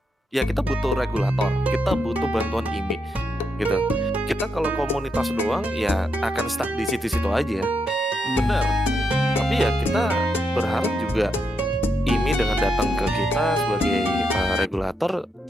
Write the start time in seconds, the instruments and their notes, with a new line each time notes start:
0.41 upright bass G#1, high bongo, claves
0.67 cuban tres D#4, high bongo
0.92 high bongo
1.16 upright bass C2, cuban tres C5
1.41 cuban tres G#4, high bongo, claves
1.66 cuban tres C5, high bongo
1.91 upright bass D#2, high bongo, low bongo
2.16 cuban tres G4, high bongo, claves
2.40 cuban tres C#4, high bongo
2.66 cuban tres G4, high bongo
2.90 high bongo, claves
3.15 upright bass A#1, cuban tres C#4
3.40 high bongo
3.65 cuban tres A#4, high bongo, claves
3.90 upright bass G#1, cuban tres C#5, high bongo, low bongo
4.14 cuban tres G#4, high bongo
4.40 high bongo, claves, maracas
4.64 cuban tres D#4, high bongo, maracas
4.89 high bongo, maracas
5.14 upright bass D#2, cuban tres C5, maracas
5.39 cuban tres G#4, high bongo, claves, maracas
5.64 cuban tres C5, high bongo, maracas
5.88 upright bass D#2, high bongo, low bongo, maracas
6.13 cuban tres G4, high bongo, claves, maracas
6.38 cuban tres C#4, high bongo, maracas
6.63 cuban tres G4, high bongo, maracas
6.88 high bongo, claves, maracas
7.12 upright bass D#2, cuban tres C#4, maracas
7.62 cuban tres A#4
7.87 cuban tres C#5, violin A#5
8.12 cuban tres G4
8.36 upright bass G#1, violin G#5, high bongo, high conga, claves, maracas
8.61 cuban tres D#4, high bongo, high conga, maracas
8.86 cuban tres G4, violin G5, high bongo, high conga, maracas
9.11 upright bass C#2, cuban tres C4, maracas
9.36 violin F5, high bongo, high conga, claves, maracas
9.60 cuban tres G#4, high bongo, high conga, maracas
9.85 upright bass F2, violin C#5, high bongo, low bongo, high conga, maracas
10.10 cuban tres D#4, violin C5, high bongo, claves, maracas
10.35 cuban tres C4, high bongo, high conga, maracas
10.59 high bongo, high conga, maracas
10.84 cuban tres D#4, high bongo, high conga, claves, maracas
11.09 upright bass A#1, high conga, maracas
11.34 cuban tres G#4, high bongo, high conga, maracas
11.59 cuban tres C#5, high bongo, high conga, claves, maracas
11.83 upright bass F#1, high bongo, low bongo, high conga, maracas
12.08 cuban tres F#4, violin G#5, high bongo, high conga, maracas
12.33 violin F#5, high bongo, high conga, claves, maracas
12.57 cuban tres F4, violin G#5, high bongo, high conga, maracas
12.82 cuban tres F#4, high bongo, high conga, maracas
13.07 upright bass A#1, cuban tres D4, violin A#5, maracas
13.31 violin G#5, high bongo, high conga, claves, maracas
13.56 cuban tres G#4, high bongo, high conga, maracas
13.80 upright bass D#2, violin F5, high bongo, low bongo, high conga, maracas
14.05 cuban tres G4, high bongo, high conga, claves, maracas
14.30 cuban tres D#4, violin G5, high bongo, high conga, maracas
14.55 high bongo, high conga, maracas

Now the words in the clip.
ya kita butuh regulator, kita butuh bantuan IMI gitu. Kita kalau komunitas doang ya akan stuck di situ-situ aja. Hmm. Bener. Tapi ya kita berharap juga IMI dengan datang ke kita sebagai eh, regulator